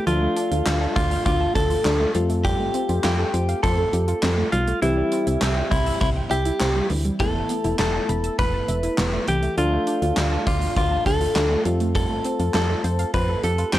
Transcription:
0.07 fm bass D2, synth pluck F3, synth keys A3 D4 F4 A4, clean electric guitar F4, closed hi-hat
0.22 synth pluck A3
0.36 synth pluck D4, closed hi-hat
0.51 fm bass D2, synth pluck F4, closed hi-hat
0.66 fm bass D2, synth pluck F5, snare, clap, closed hi-hat
0.81 synth pluck A5
0.96 fm bass D2, clean electric guitar F4, synth pluck D6, kick, closed hi-hat
1.11 synth pluck F6, closed hi-hat
1.26 fm bass D2, clean electric guitar F4, synth pluck D6, kick, closed hi-hat
1.41 synth pluck A5
1.55 fm bass D2, clean electric guitar A4, synth pluck F5, kick, closed hi-hat
1.70 synth pluck F4, closed hi-hat
1.85 fm bass D2, synth pluck D4, snare, clap, closed hi-hat
2.00 synth pluck A3
2.15 fm bass F2, synth pluck G3, synth keys A3 C4 F4 A4, closed hi-hat
2.30 synth pluck A3, closed hi-hat
2.45 synth pluck G3, clean electric guitar G4, kick, closed hi-hat
2.59 synth pluck A3
2.74 synth pluck C4, closed hi-hat
2.89 fm bass F2, synth pluck F4, closed hi-hat
3.04 fm bass F2, synth pluck G4, clean electric guitar G4, snare, clap, closed hi-hat
3.19 synth pluck A4
3.34 fm bass F2, synth pluck C5, closed hi-hat
3.49 synth pluck F5, closed hi-hat
3.63 fm bass F2, clean electric guitar A4, synth pluck C5, kick, closed hi-hat
3.78 synth pluck A4
3.93 fm bass F2, synth pluck G4, closed hi-hat
4.08 synth pluck F4, closed hi-hat
4.23 fm bass F2, synth pluck C4, snare, clap, closed hi-hat
4.38 synth pluck A3
4.52 fm bass B1, synth pluck G3, clean electric guitar F4, closed hi-hat
4.67 synth pluck A3, closed hi-hat
4.82 fm bass C2, synth pluck E3, synth keys G3 C4 E4 G4, clean electric guitar E4, closed hi-hat
4.97 synth pluck G3
5.12 synth pluck C4, closed hi-hat
5.27 fm bass C2, synth pluck E4, closed hi-hat
5.42 fm bass C2, synth pluck E5, snare, clap, closed hi-hat
5.57 synth pluck G5
5.71 fm bass C2, clean electric guitar E4, synth pluck C6, kick, closed hi-hat
5.86 synth pluck E6, closed hi-hat
6.01 fm bass C2, clean electric guitar E4, synth pluck C6, kick, closed hi-hat
6.16 synth pluck G5
6.31 fm bass C2, clean electric guitar G4, synth pluck E5, closed hi-hat
6.45 synth pluck E4, closed hi-hat
6.60 fm bass C2, synth pluck C4, snare, clap, closed hi-hat
6.76 synth pluck G3
6.90 fm bass D2, synth pluck E3, open hi-hat
7.05 synth pluck G3, closed hi-hat
7.20 fm bass E1, synth pluck E3, synth keys A3 B3 E4 A4, clean electric guitar A4, kick, closed hi-hat
7.35 synth pluck A3
7.49 synth pluck B3, closed hi-hat
7.64 fm bass E1, synth pluck E4, closed hi-hat
7.79 fm bass E1, clean electric guitar A4, synth pluck E5, snare, clap, closed hi-hat
7.94 synth pluck A5
8.09 fm bass E1, synth pluck B5, closed hi-hat
8.24 synth pluck E6, closed hi-hat
8.39 fm bass E1, clean electric guitar B4, synth pluck B5, kick, closed hi-hat
8.54 synth pluck A5
8.68 fm bass E1, synth pluck E5, closed hi-hat
8.83 synth pluck E4, closed hi-hat
8.98 fm bass E1, synth pluck B3, snare, clap, closed hi-hat
9.13 synth pluck A3
9.28 fm bass C2, synth pluck E3, clean electric guitar G4, closed hi-hat
9.43 synth pluck A3, closed hi-hat
9.57 fm bass D2, synth pluck F3, synth keys A3 D4 F4 A4, clean electric guitar F4, closed hi-hat
9.72 synth pluck A3
9.87 synth pluck D4, closed hi-hat
10.02 fm bass D2, synth pluck F4, closed hi-hat
10.17 fm bass D2, synth pluck F5, snare, clap, closed hi-hat
10.32 synth pluck A5
10.47 fm bass D2, clean electric guitar F4, synth pluck D6, kick, closed hi-hat
10.62 synth pluck F6, closed hi-hat
10.76 fm bass D2, clean electric guitar F4, synth pluck D6, kick, closed hi-hat
10.91 synth pluck A5
11.06 fm bass D2, clean electric guitar A4, synth pluck F5, kick, closed hi-hat
11.21 synth pluck F4, closed hi-hat
11.36 fm bass D2, synth pluck D4, snare, clap, closed hi-hat
11.51 synth pluck A3
11.65 fm bass F2, synth pluck G3, synth keys A3 C4 F4 A4, closed hi-hat
11.80 synth pluck A3, closed hi-hat
11.95 synth pluck G3, clean electric guitar A4, kick, closed hi-hat
12.10 synth pluck A3
12.24 synth pluck C4, closed hi-hat
12.40 fm bass F2, synth pluck F4, closed hi-hat
12.54 fm bass F2, synth pluck G4, clean electric guitar A4, snare, clap, closed hi-hat
12.70 synth pluck A4
12.84 fm bass F2, synth pluck C5, closed hi-hat
12.99 synth pluck F5, closed hi-hat
13.14 fm bass F2, clean electric guitar B4, synth pluck C5, kick, closed hi-hat
13.29 synth pluck A4
13.44 fm bass F2, synth pluck G4, clean electric guitar A4, closed hi-hat
13.58 synth pluck F4, closed hi-hat
13.73 fm bass F2, synth pluck C4, clean electric guitar G4, snare, clap, closed hi-hat

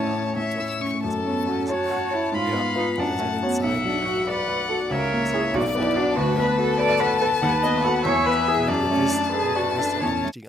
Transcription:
Already playing: grand piano A2 E4, cello C#4, violin C#5 A5
0.12 grand piano C#4
0.36 grand piano A2, violin E5
0.58 grand piano E4, violin E6
0.81 grand piano C#4, violin C#6
1.04 grand piano F#2, violin A4 A5
1.25 cello B3, grand piano C#4
1.47 cello C#4, grand piano F#4
1.69 cello F#4, grand piano C#5, violin C#5 A5
1.90 grand piano F#5
2.11 cello E4, grand piano C#5
2.32 grand piano G#2, cello F4, violin F5 B5
2.53 grand piano B3
2.75 cello D#4, grand piano F4 B4
2.98 grand piano F#2, cello D4, violin F#5 A5
3.19 grand piano A3, cello C#4
3.42 cello B3, grand piano F#4 C#5
3.63 grand piano B1, violin E5 F#5
3.84 grand piano F#3, cello D4
4.05 cello F#4, grand piano F#4
4.27 cello B4, grand piano D5, violin D5 F#5
4.48 grand piano F#5
4.69 grand piano F#4, cello A4
4.90 grand piano C#2, cello A#4, violin C#5 E5
5.12 grand piano A#3
5.32 grand piano E4 C#5, cello G#4
5.54 grand piano B1, cello F#4, violin D5
5.75 grand piano B3, cello E4
5.96 cello D4, grand piano F#4 D5
6.16 grand piano D2, cello F#4, violin B4 A5
6.38 grand piano B3, cello B4
6.58 grand piano F#4, cello A4
6.79 violin A4, grand piano B4, cello D5
7.00 cello B4, grand piano F#5
7.20 cello A4, grand piano B4
7.41 grand piano D#2, cello B4, violin F#5
7.63 grand piano B3, violin D#5
7.84 grand piano F#4 A4, violin F#5
8.05 grand piano E2, cello C#5, violin E5 G#5
8.26 grand piano B3, cello B4
8.47 grand piano E4 G#4, cello G#4
8.67 grand piano F#2, violin D5 A5
8.89 grand piano A3, cello C#4
9.11 cello D4, grand piano D4
9.32 cello G#4, grand piano A4, violin B4
9.55 cello F#4, grand piano D5
9.79 cello D4, grand piano A4
10.00 grand piano E2, cello C#4, violin C#5
10.24 grand piano A3

